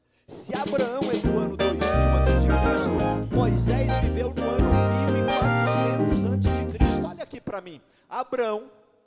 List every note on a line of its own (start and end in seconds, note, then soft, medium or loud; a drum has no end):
0.54 snare medium
0.65 snare medium
0.78 snare medium
1.01 snare loud
1.13 snare medium
1.24 1.90 D#2 medium
1.24 1.47 D#3 medium
1.24 1.44 F3 medium
1.24 1.44 A#3 soft
1.24 1.48 A#3 medium
1.24 1.48 C4 medium
1.24 1.44 D#4 medium
1.24 1.45 G4 medium
1.24 1.49 G4 medium
1.24 kick soft
1.24 open hi-hat soft
1.59 1.82 D#3 medium
1.59 1.69 A#3 medium
1.59 1.83 A#3 medium
1.59 1.83 C4 medium
1.59 1.70 D#4 medium
1.59 1.69 G4 medium
1.59 1.83 G4 medium
1.59 1.69 D5 medium
1.59 closed hi-hat soft
1.80 2.25 A#3 medium
1.80 2.25 G4 loud
1.80 2.25 D5 medium
1.80 2.25 D#5 loud
1.80 snare medium
1.80 ride medium
1.93 2.60 C2 medium
1.93 2.16 C3 soft
1.93 2.17 D#3 soft
1.93 2.17 A#3 soft
1.93 2.18 D4 soft
2.27 2.52 C3 medium
2.27 2.52 D#3 medium
2.27 2.48 F3 medium
2.27 2.37 A#3 medium
2.27 2.49 A#3 medium
2.27 2.53 A#3 medium
2.27 2.37 D#4 medium
2.27 2.49 D#4 medium
2.27 2.37 G4 medium
2.27 2.37 C5 medium
2.27 cross-stick medium
2.27 closed hi-hat medium
2.31 2.53 D4 medium
2.31 2.49 F4 medium
2.48 2.55 G3 medium
2.48 2.54 D4 medium
2.48 2.54 D#4 medium
2.48 2.55 A#4 medium
2.48 2.96 C5 loud
2.48 2.96 D#5 medium
2.48 2.95 F5 medium
2.48 2.96 G#5 loud
2.48 open hi-hat soft
2.62 2.86 F2 soft
2.62 2.96 F2 medium
2.62 2.86 D#3 soft
2.62 2.84 G3 medium
2.62 2.86 G#3 soft
2.62 2.83 C4 medium
2.62 2.87 C4 medium
2.62 2.83 D#4 medium
2.62 2.83 A#4 medium
2.62 kick soft
2.62 open hi-hat soft
2.84 3.20 F3 medium
2.84 2.97 F3 medium
2.84 2.97 A#3 medium
2.84 3.20 C4 medium
2.84 3.20 D#4 medium
2.84 2.98 D#4 medium
2.84 3.20 G#4 medium
2.84 2.98 G#4 medium
2.97 3.30 A1 medium
2.97 3.21 F2 medium
2.97 3.21 D#3 medium
2.97 3.22 G#3 medium
2.97 3.22 C4 medium
2.97 3.13 C5 medium
2.97 3.13 D#5 medium
2.97 3.13 F5 medium
2.97 3.13 G#5 medium
2.97 closed hi-hat medium
3.22 open hi-hat soft
3.31 3.99 A#1 medium
3.31 3.55 A#2 soft
3.31 3.53 D3 medium
3.31 3.55 F3 medium
3.31 3.53 G3 medium
3.31 3.56 G#3 medium
3.31 3.53 C4 soft
3.31 3.56 D4 medium
3.31 kick soft
3.35 3.54 F4 medium
3.35 open hi-hat soft
3.66 3.90 A#2 medium
3.66 3.91 F3 medium
3.66 3.91 G#3 medium
3.66 3.92 D4 medium
3.66 cross-stick medium
3.66 closed hi-hat medium
3.89 3.98 A#4 medium
3.89 3.98 C5 medium
3.89 3.98 D#5 medium
3.89 3.98 G5 loud
4.02 4.69 D#2 medium
4.02 4.26 D#3 medium
4.02 4.26 A#3 medium
4.02 4.27 C4 medium
4.02 4.27 G4 medium
4.02 kick soft
4.02 open hi-hat soft
4.37 4.60 D#3 medium
4.37 4.61 A#3 medium
4.37 4.59 A#3 medium
4.37 4.61 C4 medium
4.37 4.59 D#4 medium
4.37 4.61 G4 medium
4.37 4.59 G4 medium
4.37 4.59 D5 medium
4.37 closed hi-hat medium
4.59 4.71 D3 medium
4.59 4.71 G3 medium
4.59 4.71 C4 medium
4.59 5.07 C4 medium
4.59 4.72 F4 medium
4.59 5.07 G4 medium
4.59 5.07 A#4 medium
4.59 5.08 D#5 medium
4.59 kick medium
4.59 ride medium
4.71 5.24 G2 loud
4.71 4.95 D#3 soft
4.71 4.96 A#3 soft
4.71 4.96 C4 soft
4.71 4.97 G4 soft
4.71 4.86 A#4 medium
4.71 4.87 C5 medium
4.71 4.87 D#5 medium
4.71 4.87 G5 medium
5.07 5.30 D#3 medium
5.07 5.27 A#3 medium
5.07 5.31 A#3 medium
5.07 5.31 C4 medium
5.07 5.27 D#4 medium
5.07 5.27 G4 medium
5.07 5.31 G4 medium
5.07 5.29 C5 medium
5.07 cross-stick medium
5.07 closed hi-hat soft
5.28 5.42 A#3 medium
5.28 5.42 D#4 medium
5.28 5.42 G4 medium
5.28 5.37 A#4 loud
5.28 5.37 C5 medium
5.28 5.42 D5 medium
5.28 5.37 D#5 medium
5.28 5.37 G5 loud
5.28 muted upright bass stroke soft
5.40 6.08 A#2 medium
5.40 5.64 D#3 soft
5.40 5.65 A#3 soft
5.40 5.65 C4 soft
5.40 5.64 D4 medium
5.40 5.65 G4 soft
5.40 5.64 G4 medium
5.40 5.64 A#4 medium
5.40 5.64 F5 loud
5.40 kick soft
5.40 open hi-hat soft
5.65 5.97 C4 medium
5.65 5.97 G4 medium
5.65 5.97 A#4 medium
5.65 5.97 D#5 medium
5.74 5.99 D#3 medium
5.74 5.99 A#3 medium
5.74 5.99 C4 medium
5.74 6.00 G4 medium
5.74 5.91 A#4 medium
5.74 5.91 C5 medium
5.74 5.91 D#5 medium
5.74 5.91 G5 medium
5.74 closed hi-hat medium
5.98 6.10 D#3 medium
5.98 6.10 G#3 medium
5.98 6.11 D4 medium
5.98 6.11 G4 medium
5.98 open hi-hat soft
6.10 6.44 G2 medium
6.10 6.34 D#3 soft
6.10 6.34 A#3 soft
6.10 6.35 C4 medium
6.10 6.35 G4 medium
6.10 kick soft
6.10 open hi-hat soft
6.44 6.78 E2 medium
6.44 6.68 D#3 medium
6.44 6.69 A#3 medium
6.44 6.69 C4 medium
6.44 6.69 G4 medium
6.44 6.61 A#4 medium
6.44 6.61 C5 medium
6.44 6.61 D#5 medium
6.44 6.61 G5 medium
6.44 cross-stick medium
6.44 closed hi-hat medium
6.69 open hi-hat soft
6.80 7.01 D#2 loud
6.80 7.01 D3 medium
6.80 6.98 D#3 medium
6.80 7.01 G3 medium
6.80 6.99 A#3 medium
6.80 7.01 C4 medium
6.80 6.99 C4 medium
6.80 7.01 F4 medium
6.80 7.00 G4 medium
6.80 6.95 A#4 medium
6.80 6.95 C5 medium
6.80 6.95 D#5 medium
6.80 6.95 G5 medium
6.80 kick loud
6.80 crash medium